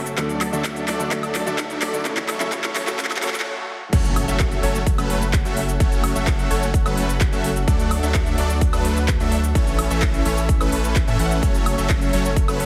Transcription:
Already playing: F#1 F#4 A4 C#5 A5, riser
0.06 closed hi-hat, shaker
0.17 D2 D3 F#3 A3 D4 F#4 A4 D5 A5, kick, clap, closed hi-hat, shaker
0.29 closed hi-hat, shaker
0.41 clap, open hi-hat, high woodblock
0.52 D2 D3 F#3 A3 D4 F#4 A4 E5, closed hi-hat, shaker
0.64 kick, clap, closed hi-hat, shaker
0.76 closed hi-hat, shaker
0.88 D2 F#3 A3 D4 A4 D5, clap, open hi-hat
0.99 D3 A3 D4 F#4 A4, closed hi-hat, shaker
1.11 D2 D3 F#3 A3 D4 F#4 A4 D5, kick, clap, closed hi-hat, shaker
1.23 closed hi-hat, high woodblock, shaker
1.35 clap, open hi-hat
1.46 D2 D3 F#3 A3 D4 F#4 A4 E5, closed hi-hat, shaker
1.58 kick, clap, closed hi-hat, shaker
1.70 closed hi-hat, shaker
1.82 D2 F#3 A3 D4 A4 D5, clap, open hi-hat
1.93 D3 A3 D4 F#4 A4, closed hi-hat, shaker
2.04 A1 C#3 F#3 A3 C#4 F#4 A4 C#5 E5 C#6, kick, clap, closed hi-hat, shaker
2.17 clap, closed hi-hat, shaker
2.29 clap, open hi-hat, high woodblock
2.40 A1 C#3 F#3 A3 C#4 F#4 A4 E5, clap, closed hi-hat, shaker
2.51 A1 C#3 F#3 A3 C#4 F#4 A4 C#5, kick, clap, closed hi-hat, shaker
2.64 clap, closed hi-hat, shaker
2.76 clap, open hi-hat
2.87 A1 C#3 F#3 A3 C#4 F#4 A4 E5, clap, closed hi-hat, shaker
2.98 A1 C#3 F#3 A3 C#4 F#4 A4 C#5, kick, clap, closed hi-hat, shaker
3.05 clap
3.11 clap, closed hi-hat, high woodblock, shaker
3.17 clap
3.22 A1 C#3 F#3 A3 C#4 F#4 A4 C#5, clap, open hi-hat
3.28 clap
3.34 clap, closed hi-hat, shaker
3.40 clap
3.93 F#1 F#3 A3 C#4 F#4 A4 C#5 F#5, kick, closed hi-hat, crash, impact, shaker
4.05 closed hi-hat, shaker
4.16 open hi-hat, high woodblock
4.28 F#1 F#3 A3 C#4 A4 E5, closed hi-hat, shaker
4.40 kick, clap, closed hi-hat, shaker
4.51 closed hi-hat, shaker
4.63 F#1 F#3 A3 C#4 A4 C#5, open hi-hat
4.75 closed hi-hat, shaker
4.87 kick, closed hi-hat, shaker
4.98 F#1 F#3 A3 C#4 A4 B4, closed hi-hat, high woodblock, shaker
5.10 open hi-hat
5.22 closed hi-hat, shaker
5.33 kick, clap, closed hi-hat, shaker
5.45 F#1 F#3 A3 C#4 A4 E5, closed hi-hat, shaker
5.57 open hi-hat
5.68 closed hi-hat, shaker
5.80 F#1 F#3 A3 C#4 A4 C#5, kick, closed hi-hat, shaker
5.92 closed hi-hat, shaker
6.04 open hi-hat, high woodblock
6.15 F#1 F#3 A3 C#4 A4 E5, closed hi-hat, shaker
6.27 kick, clap, closed hi-hat, shaker
6.39 closed hi-hat, shaker
6.50 F#1 F#3 A3 C#4 A4 C#5, open hi-hat
6.62 closed hi-hat, shaker
6.74 kick, closed hi-hat, shaker
6.86 F#1 F#3 A3 C#4 A4 B4, closed hi-hat, high woodblock, shaker
6.97 open hi-hat
7.09 closed hi-hat, shaker
7.21 kick, clap, closed hi-hat, shaker
7.32 F#1 F#3 A3 C#4 A4 E5, closed hi-hat, shaker
7.44 open hi-hat
7.56 closed hi-hat, shaker
7.68 D2 F#3 A3 D4 A4 D5, kick, closed hi-hat, shaker
7.79 closed hi-hat, shaker
7.91 open hi-hat, high woodblock
8.03 D2 F#3 A3 D4 A4 E5, closed hi-hat, shaker
8.14 kick, clap, closed hi-hat, shaker
8.26 closed hi-hat, shaker
8.38 D2 F#3 A3 D4 A4 D5, open hi-hat
8.50 closed hi-hat, shaker
8.61 kick, closed hi-hat, shaker
8.73 D2 F#3 A3 D4 A4 B4, closed hi-hat, high woodblock, shaker
8.85 open hi-hat
8.97 closed hi-hat, shaker
9.08 kick, clap, closed hi-hat, shaker
9.20 D2 F#3 A3 D4 A4 E5, closed hi-hat, shaker
9.32 open hi-hat
9.44 closed hi-hat, shaker
9.55 A1 E3 A3 C#4 E4 A4 C#5 E5, kick, closed hi-hat, shaker
9.67 closed hi-hat, shaker
9.79 open hi-hat, high woodblock
9.90 A1 E3 A3 C#4 A4 E5, closed hi-hat, shaker
10.02 kick, clap, closed hi-hat, shaker
10.14 closed hi-hat, shaker
10.25 A1 E3 A3 C#4 A4 C#5, open hi-hat
10.37 closed hi-hat, shaker
10.49 kick, closed hi-hat, shaker
10.61 A1 E3 A3 C#4 A4 B4, closed hi-hat, high woodblock, shaker
10.72 A1 E3 A3 C#4 A4 B4, open hi-hat
10.84 closed hi-hat, shaker
10.96 kick, clap, closed hi-hat, shaker
11.07 A2 E3 A3 C#4 A4 E5, closed hi-hat, shaker
11.19 A1 E3 A3 C#4 A4 F#5, open hi-hat
11.31 closed hi-hat, shaker
11.43 F#1 F#3 A3 C#4 A4 C#5, kick, closed hi-hat, shaker
11.54 closed hi-hat, shaker
11.66 open hi-hat, high woodblock
11.78 F#1 F#3 A3 C#4 A4 E5, closed hi-hat, shaker
11.90 kick, clap, closed hi-hat, shaker
12.01 closed hi-hat, shaker
12.13 F#1 F#3 A3 C#4 A4 C#5, open hi-hat
12.25 closed hi-hat, shaker
12.36 kick, closed hi-hat, shaker
12.48 F#1 F#3 A3 C#4 A4 B4, closed hi-hat, high woodblock, shaker
12.60 open hi-hat

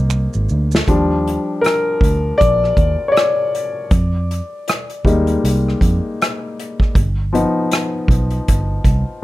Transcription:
Already playing: C2 A#3 D#4 G#4 C5
0.10 finger snap, maracas
0.33 G#1, maracas
0.49 D2, maracas
0.72 snare, maracas
0.88 D#2 F3 G3 D4, kick, closed hi-hat
1.27 closed hi-hat
1.61 A#4, closed hi-hat
1.66 cross-stick
2.01 D2, kick, closed hi-hat
2.38 A#1 D5, kick, closed hi-hat
2.64 cross-stick
2.77 D#2, kick, closed hi-hat
3.08 C#5 D5
3.17 cross-stick, closed hi-hat
3.55 closed hi-hat
3.91 F2, kick, closed hi-hat
4.31 closed hi-hat
4.68 cross-stick, closed hi-hat
4.90 closed hi-hat
5.05 D#2 G3 G#3 A#3 D#4, kick, closed hi-hat
5.27 closed hi-hat
5.44 C2, closed hi-hat
5.68 cross-stick
5.81 F2, kick, closed hi-hat
6.22 cross-stick, closed hi-hat
6.59 closed hi-hat
6.80 kick, cross-stick
6.95 G1, kick, closed hi-hat
7.33 F3 B3 D#4, closed hi-hat
7.71 cross-stick, closed hi-hat
8.08 B1, kick, closed hi-hat
8.31 closed hi-hat
8.48 G1, kick, closed hi-hat
8.85 C2, kick, closed hi-hat

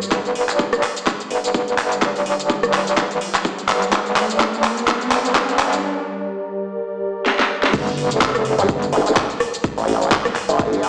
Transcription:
Already playing: D5, swell
0.02 shaker
0.11 G1 G3 G4 A#4 D5, kick, clap, riser, shaker
0.25 closed hi-hat, shaker
0.35 open hi-hat
0.49 A#1, clap, closed hi-hat, shaker
0.59 kick, shaker
0.73 cross-stick, closed hi-hat, shaker
0.83 clap, open hi-hat
0.96 closed hi-hat, shaker
1.07 kick, clap, shaker
1.20 closed hi-hat, shaker
1.30 G1, open hi-hat
1.44 closed hi-hat, shaker
1.54 kick, shaker
1.68 closed hi-hat, shaker
1.78 G1, clap, open hi-hat
1.92 closed hi-hat, shaker
2.02 A#1, kick, clap, shaker
2.16 open hi-hat, shaker
2.26 open hi-hat
2.39 A#1, closed hi-hat, shaker
2.50 kick, shaker
2.63 cross-stick, closed hi-hat, shaker
2.73 A#1, clap, open hi-hat
2.87 closed hi-hat, shaker
2.97 G1, kick, clap, shaker
3.11 G1, closed hi-hat, shaker
3.21 open hi-hat
3.35 clap, closed hi-hat, shaker
3.45 kick, shaker
3.58 closed hi-hat, shaker
3.69 G1, clap, open hi-hat
3.82 closed hi-hat, shaker
3.92 G1, kick, clap, shaker
4.06 closed hi-hat, shaker
4.16 clap, open hi-hat
4.30 A#1, closed hi-hat, shaker
4.40 kick, clap, shaker
4.54 closed hi-hat, shaker
4.64 clap, open hi-hat
4.77 closed hi-hat, shaker
4.88 kick, clap, shaker
5.01 closed hi-hat, shaker
5.11 G1, clap, open hi-hat
5.25 closed hi-hat, shaker
5.35 kick, clap, shaker
5.49 closed hi-hat, shaker
5.59 G1, clap, open hi-hat
5.73 closed hi-hat, shaker
7.26 snare
7.39 snare
7.63 snare
7.73 G1 G3 G4 A#4 D5, kick, crash, shaker
7.87 closed hi-hat, shaker
7.97 open hi-hat
8.11 F1, closed hi-hat, shaker
8.21 kick, clap, shaker
8.35 cross-stick, closed hi-hat, shaker
8.45 open hi-hat
8.59 G2, closed hi-hat, shaker
8.69 G1, kick, shaker
8.82 closed hi-hat, shaker
8.93 G1, open hi-hat
9.06 closed hi-hat, shaker
9.16 kick, clap, shaker
9.30 closed hi-hat, shaker
9.40 cross-stick, open hi-hat
9.54 closed hi-hat, shaker
9.64 kick, shaker
9.78 A1, open hi-hat, shaker
9.88 open hi-hat
10.01 closed hi-hat, shaker
10.12 kick, clap, shaker
10.25 cross-stick, closed hi-hat, shaker
10.35 clap, open hi-hat
10.49 G1, closed hi-hat, shaker
10.59 kick, shaker
10.73 closed hi-hat, shaker
10.83 open hi-hat

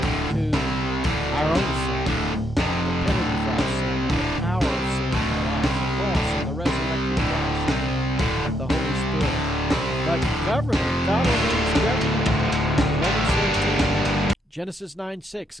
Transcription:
0.02 D1 D2 A2 D3, kick, open hi-hat
0.29 D1 D2 A2
0.53 C2 C3 G3 C4, kick, snare, open hi-hat
1.04 D1 D2 A2 D3, kick, open hi-hat
1.55 C2 C3 G3 C4, kick, snare, open hi-hat
2.06 D1 D2 A2 D3, kick, open hi-hat
2.31 D1 D2 A2
2.57 F1 F2 C3 F3, kick, snare, open hi-hat
3.07 D1 D2 A2 D3, kick, open hi-hat
3.58 C2 C3 G3 C4, kick, snare, open hi-hat
4.10 D1 D2 A2 D3, kick, open hi-hat
4.36 D1 D2 A2
4.60 C2 C3 G3 C4, kick, snare, open hi-hat
5.12 D1 D2 A2 D3, kick, open hi-hat
5.63 C2 C3 G3 C4, kick, snare, open hi-hat
6.14 D1 D2 A2 D3, kick, open hi-hat
6.40 D1 D2 A2
6.66 C2 C3 G3 C4, kick, snare, open hi-hat
7.16 D1 D2 A2 D3, kick, open hi-hat
7.68 C2 C3 G3 C4, kick, snare, open hi-hat
8.19 D1 D2 A2 D3, kick, open hi-hat
8.44 D1 D2 A2
8.69 C2 C3 G3 C4, kick, snare, open hi-hat
9.21 D1 D2 A2 D3, kick, open hi-hat
9.70 C2 C3 G3 C4, kick, snare, open hi-hat
10.22 D1 D2 A2 D3, kick, open hi-hat
10.48 D1 D2 A2
10.73 F1 F2 C3 F3, kick, snare, open hi-hat
11.24 D1 D2 A2 D3 A3, kick, crash
11.29 F4
11.50 D1, ride
11.75 D1, kick, snare, ride
12.01 D1, ride
12.26 D1, kick, ride
12.51 D1, ride
12.78 D1, kick, snare, ride
13.02 A1 A2 D3 A3 F4, ride
13.07 D2
13.28 G1 G2 D3 G3 A#3 D4 G4, kick, ride
13.54 G1, ride
13.79 G1, kick, snare, ride
14.05 G1, ride
14.29 G1, kick, ride

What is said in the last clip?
to our own sin, the penalty for our sin, and the power of sin in our lives, the cross and the resurrected Christ and the Holy Spirit. But government, God ordains government Romans 13, Genesis 9 6.